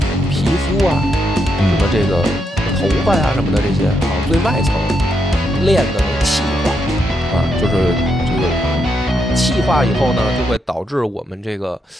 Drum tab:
CC |x-x-x-x-x-x-x-x-|x-x-x-x-x-x-x-x-|x-x-x-x-x-x-x-x-|x-x-x-x-x-x-x---|
SD |----o-------o---|----o-------o---|----o-------o---|----o-------o-o-|
FT |----------------|----------------|----------------|---------------o|
BD |o------o--o--o--|o------o--o--o--|o------o--o--o--|o-----o-o-------|

CC |----------------|----------------|
SD |----------------|----------------|
FT |----------------|----------------|
BD |----------------|----------------|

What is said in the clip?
皮肤啊，嗯什么这个什么头发呀什么的这些啊，最外层练的能气化啊，就是这个气化以后呢，就会导致我们这个